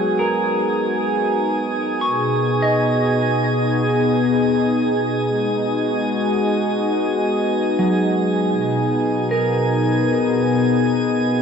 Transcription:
Already playing: clean electric guitar F#3, analog synth pad G#3 D#4 F#4, harmonium B3 G#4, synth texture G#4 G#5
0.19 clean electric guitar A#4
2.01 clean electric guitar C#6
2.06 analog synth pad B2
2.26 analog synth pad B3
2.62 clean electric guitar D#5
2.69 analog synth pad G#4
5.27 analog synth pad G#3
5.44 analog synth pad D#5
5.52 analog synth pad F#4
7.79 clean electric guitar F#3
8.53 analog synth pad B2, synth texture G#4 G#5
8.69 analog synth pad G#4
8.84 analog synth pad B3
9.31 clean electric guitar A#4

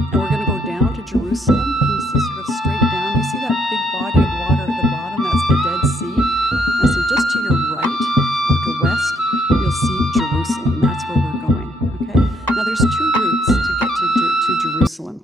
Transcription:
0.13 taiko low-mid, taiko mid, taiko high, high woodblock
0.17 piccolo A5
0.30 taiko low-mid, taiko mid
0.47 taiko low-mid, taiko mid, taiko high
0.64 taiko high
0.81 taiko, taiko low-mid, taiko mid, taiko high, high woodblock
1.14 taiko, taiko high
1.31 taiko high
1.47 piccolo E6, taiko, taiko low-mid, taiko mid, taiko high, high woodblock
1.81 taiko low-mid, taiko mid
1.99 taiko high
2.15 piccolo D6, taiko low-mid, taiko mid, taiko high, high woodblock
2.48 piccolo A5, taiko high, high woodblock
2.65 taiko low-mid, taiko mid, taiko high
2.81 taiko low-mid, taiko mid, taiko high, high woodblock
3.14 taiko low-mid, taiko mid, taiko high
3.33 taiko high
3.49 piccolo A#5, taiko high, high woodblock
4.00 taiko high
4.15 piccolo A5, taiko, taiko low-mid, taiko mid, taiko high, high woodblock
4.49 taiko low-mid, taiko mid, taiko high
4.67 piccolo A5, taiko high
4.83 taiko low-mid, taiko mid, taiko high, high woodblock
5.17 piccolo D6, taiko high, high woodblock
5.33 taiko low-mid, taiko mid, taiko high
5.49 piccolo E6, taiko low-mid, taiko mid, taiko high, high woodblock
5.83 taiko low-mid, taiko mid, taiko high
6.01 taiko high
6.17 piccolo E6, taiko, taiko high, high woodblock
6.51 piccolo F6, taiko
6.67 taiko high
6.83 taiko, taiko low-mid, taiko mid, taiko high, high woodblock
7.17 taiko rim, taiko high
7.35 taiko high
7.43 piccolo F6
7.50 piccolo E6, taiko low-mid, taiko mid, taiko high, high woodblock
7.77 piccolo E6
7.83 piccolo D6, taiko rim, taiko high, high woodblock
8.00 taiko high
8.17 taiko low-mid, taiko mid, taiko high, high woodblock
8.50 taiko low-mid, taiko mid, taiko high
8.67 taiko high
8.83 piccolo F6, taiko low-mid, taiko mid, taiko high, high woodblock
9.18 piccolo E6
9.33 taiko high
9.50 piccolo D6, taiko, taiko low-mid, taiko mid, taiko high, high woodblock
9.66 taiko low-mid, taiko mid
9.82 taiko low-mid, taiko mid, taiko high
9.99 taiko low-mid, taiko mid, taiko high
10.15 piccolo A#5, taiko low-mid, taiko mid, taiko high, high woodblock
10.32 taiko low-mid, taiko mid
10.50 taiko high, high woodblock
10.65 taiko low-mid, taiko mid, taiko high
10.82 piccolo A5, taiko low-mid, taiko mid, taiko high, high woodblock
11.15 taiko low-mid, taiko mid, taiko high
11.34 taiko high
11.48 taiko, taiko low-mid, taiko mid, taiko high, high woodblock
11.81 taiko, taiko low-mid, taiko mid, taiko high
12.00 taiko high
12.14 taiko, taiko low-mid, taiko mid, taiko high, high woodblock
12.32 taiko high
12.48 piccolo F6, taiko rim, taiko high
12.67 taiko high
12.76 piccolo F6
12.81 piccolo E6, taiko low-mid, taiko mid, taiko high, high woodblock
12.98 taiko high
13.15 taiko rim, taiko high, high woodblock
13.32 taiko high
13.48 piccolo F6, taiko, taiko low-mid, taiko mid, taiko high, high woodblock
13.65 taiko high
13.81 piccolo E6, taiko rim, taiko high
13.89 piccolo D6
13.96 piccolo E6, taiko high
14.16 taiko high, high woodblock
14.32 taiko high
14.49 taiko high
14.65 taiko high
14.81 piccolo D6, taiko, taiko low-mid, taiko mid, taiko high, high woodblock

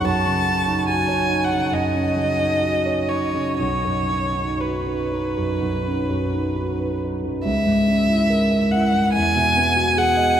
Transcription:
0.04 grand piano F#2, violin A5
0.26 grand piano C#3
0.67 grand piano D#4
0.88 grand piano F#4, violin G#5
1.07 grand piano C#5
1.29 grand piano D#4
1.44 violin F#5
1.51 grand piano C#3
1.72 grand piano F#2, violin D#5
1.94 grand piano C#4
2.16 grand piano C#3
2.40 grand piano D#4
2.62 grand piano F#4
2.85 grand piano C#5
3.09 grand piano D#4, violin C#5
3.33 grand piano C#3
3.58 grand piano B1, violin C#5
3.85 grand piano F#2
4.09 grand piano C#4
4.35 grand piano D#4
4.60 grand piano F#4, violin B4
4.86 grand piano B4
5.12 grand piano D#4
5.37 grand piano F#2
5.61 grand piano B1
5.85 grand piano C#4
6.09 grand piano F#2
6.33 grand piano D#4
6.55 grand piano F#4
6.79 grand piano B4
7.03 grand piano D#4
7.24 grand piano F#2
7.44 grand piano C#2, violin E5
7.66 grand piano G#2
7.87 grand piano C#4
8.07 grand piano E4
8.29 grand piano A#4
8.50 grand piano E5
8.71 grand piano E4, violin F#5
8.93 grand piano G#2
9.13 grand piano E2, violin G#5
9.35 grand piano B2
9.56 grand piano B3
9.76 grand piano F#4
9.97 grand piano G#4, violin F#5
10.17 grand piano D#5

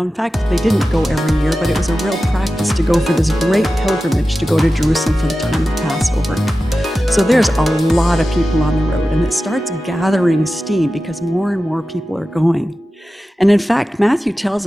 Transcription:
0.34 analog synth bass G#1, synth stab G#3 D#4 F#4 G#4 B4 D#5, analog synth pad B3, kick, closed hi-hat, tambourine
0.44 analog synth pad G#4, tambourine
0.58 open hi-hat, ride, tambourine
0.66 analog synth bass G#2, analog synth pad D#5 F#5, closed hi-hat, tambourine
0.81 kick, snare, clap, closed hi-hat, tambourine
0.93 snare, tambourine
1.05 analog synth bass D#1, analog synth pad C#4, open hi-hat, ride, tambourine
1.17 synth stab D#3 D#4 F#4 A#4 C#5 D#5, analog synth pad A#5, closed hi-hat, tambourine
1.28 analog synth bass D#1, synth stab D#3 D#4 F#4 A#4 C#5 D#5, kick, closed hi-hat, tambourine
1.41 tambourine
1.52 digital synth lead D#5, open hi-hat, ride, tambourine
1.65 analog synth bass A#1, closed hi-hat, tambourine
1.76 analog synth bass F#1, synth stab G#3 D#4 F#4 A#4 C#5 D#5, kick, snare, clap, closed hi-hat, open hi-hat
1.88 synth stab G#3 D#4 F#4 G#4 B4 D#5, closed hi-hat, tambourine
1.99 analog synth pad B3, open hi-hat, ride, tambourine
2.12 analog synth pad G#4, digital synth lead F#5, snare, closed hi-hat, tambourine
2.23 analog synth bass G#1, kick, closed hi-hat, tambourine
2.35 tambourine
2.47 open hi-hat, ride, tambourine
2.59 analog synth bass G#2, closed hi-hat, tambourine
2.70 kick, snare, clap, closed hi-hat, tambourine
2.82 tambourine
2.94 analog synth bass G#1, digital synth lead C#5, clap, open hi-hat, ride, tambourine
3.06 synth stab D#4 F#4 G#4 B4 G#5, closed hi-hat, tambourine
3.17 analog synth bass A1, kick, closed hi-hat, tambourine
3.21 analog synth pad A4
3.30 synth stab A3 E4 G#4 A4 B4 C#5, snare, open hi-hat, tambourine
3.41 synth stab A3 E4 G#4 A4 B4 C#5, digital synth lead C#5, open hi-hat, ride, tambourine
3.54 analog synth bass E2, closed hi-hat, tambourine
3.60 analog synth pad C#5 G#5
3.65 analog synth bass C#2, synth stab A3 E4 G#4 A4 B4 C#5, digital synth lead F#5, kick, snare, clap, closed hi-hat, tambourine
3.77 digital synth lead F#5, closed hi-hat, tambourine
3.88 synth stab E4 G#4 A4 B4 C#5, snare, open hi-hat, ride, tambourine
4.01 closed hi-hat, tambourine
4.12 analog synth bass G#1, kick, closed hi-hat, tambourine
4.25 tambourine
4.33 analog synth pad D#5, open hi-hat, ride, tambourine
4.39 analog synth pad G#4
4.44 analog synth bass G#2, analog synth pad F#5, closed hi-hat, tambourine
4.59 kick, snare, clap, closed hi-hat, tambourine
4.72 snare, tambourine
4.83 analog synth bass D#1, analog synth pad C#4, open hi-hat, ride, tambourine
4.95 synth stab D#3 D#4 F#4 A#4 C#5 D#5, closed hi-hat, tambourine
5.06 analog synth bass D#1, synth stab D#4 F#4 A#4 C#5 D#5, kick, closed hi-hat, tambourine
5.16 analog synth pad A#5, tambourine
5.30 digital synth lead D#5, open hi-hat, ride, tambourine
5.42 analog synth bass A#1, closed hi-hat, tambourine
5.54 synth stab G#3 D#4 F#4 A#4 C#5 D#5, kick, snare, clap, closed hi-hat, open hi-hat, tambourine
5.66 synth stab G#3 D#4 F#4 G#4 B4 D#5, closed hi-hat, tambourine
5.77 analog synth pad B3, open hi-hat, ride, tambourine
5.90 digital synth lead F#5, snare, closed hi-hat, tambourine
5.99 analog synth bass G#1, analog synth pad G#4, kick, closed hi-hat, tambourine
6.14 tambourine
6.24 open hi-hat, ride, tambourine
6.37 analog synth bass G#2, closed hi-hat, tambourine
6.48 kick, snare, clap, closed hi-hat, tambourine
6.61 kick, tambourine
6.72 analog synth bass G#1, digital synth lead C#5, clap, open hi-hat, ride
6.84 synth stab D#4 F#4 G#4 B4 G#5, closed hi-hat, tambourine
6.95 analog synth bass A1, digital synth lead B4, kick, closed hi-hat, tambourine
7.08 synth stab A3 E4 G#4 A4 B4 C#5, snare, open hi-hat, tambourine
7.14 analog synth pad C#5
7.19 synth stab A3 E4 G#4 A4 B4 C#5, open hi-hat, ride, tambourine
7.27 analog synth pad A4
7.31 analog synth bass E2, closed hi-hat, tambourine
7.38 analog synth pad G#5
7.43 synth stab A3 E4 G#4 A4 B4 C#5, kick, snare, clap, closed hi-hat, tambourine
7.55 closed hi-hat, tambourine
7.66 synth stab E4 G#4 A4 B4 C#5, snare, open hi-hat, ride, tambourine
7.79 closed hi-hat, tambourine
7.90 analog synth bass G#1, analog synth pad B3, synth stab D#4 F#4 G#4 B4 D#5, kick, crash
7.97 analog synth pad F#4
8.05 analog synth pad D#5
8.11 analog synth pad G#5

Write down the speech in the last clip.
in fact, they didn't go every year, but it was a real practice to go for this great pilgrimage to go to Jerusalem for the time of Passover. So there's a lot of people on the road, and it starts gathering steam because more and more people are going. And in fact, Matthew tells